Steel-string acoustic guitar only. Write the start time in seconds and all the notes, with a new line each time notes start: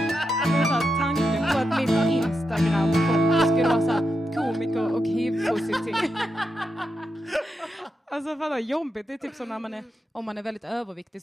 Already playing: D4
0.10 A2
0.44 E3 A3 C#4 E4
0.65 C#4 E4
0.80 E2
1.16 E3 A3 C#4 E4
1.36 C#4 E4
1.52 A2
1.86 E3 A3 C#4 E4
2.06 C#4 E4
2.22 E2
2.57 E3 A3 C#4 E4
2.92 A2 E3 A3 C#4 E4